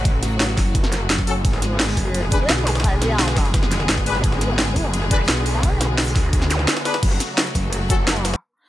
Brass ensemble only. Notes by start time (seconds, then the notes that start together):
1.27 C#4 F#4 A4
2.32 D4 G#4 B4
4.06 D4 G#4 B4
5.11 D4 G#4 B4
6.85 D4 G#4 B4
7.90 C#4 F#4 A4